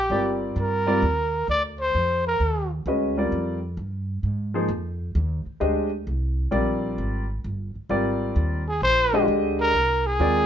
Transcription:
Already playing: G4
0.10 G1 G3 C4 F4 A#4 D5
0.56 G2 A#4
0.87 G3 C4 F4 A#4 D5
1.02 D#2
1.48 D2 D5
1.80 C5
1.95 F2
2.27 A#4
2.40 D#2
2.86 D2 G#3 C#4 F#4 B4 D#5
3.17 G3 C4 F4 A#4 D5
3.32 F2
3.77 G2
4.23 G#2
4.54 F3 A#3 D#4 G#4 C5
4.69 F2
5.15 D#2
5.46 muted upright bass stroke
5.60 D2 G#3 D4 G4 C5 D#5
6.07 C2
6.51 A#1 G3 C4 F4 A#4 D5
6.98 G#1
7.44 G1
7.76 muted upright bass stroke
7.89 G#1 G3 C4 F4 A#4 D5
8.36 D#2
8.68 G#4
8.82 A#1 C5
9.13 D3 G#3 G4 C5 D#5
9.28 D2
9.61 A#4
9.74 C2
10.06 G#4
10.19 D#2 G#3 C4 F4 A#4 D5

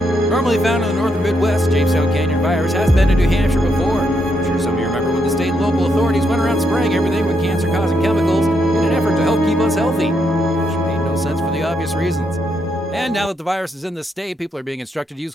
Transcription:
Already playing: F2 A#3 D#4 G#4 C5 D#5
0.52 C4
1.73 C4
2.88 C#4 C#5, impact
3.28 E3
4.69 C4
5.28 C#4
6.47 D#4 G#5
7.67 E4
8.88 D#4
10.10 E4

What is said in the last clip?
Normally found in the northern Midwest, Jamestown Canyon virus has been in New Hampshire before. I'm sure some of you remember when the state and local authorities went around spraying everything with cancer causing chemicals in an effort to help keep us healthy, which made no sense for the obvious reasons. And now that the virus is in the state, people are being instructed to use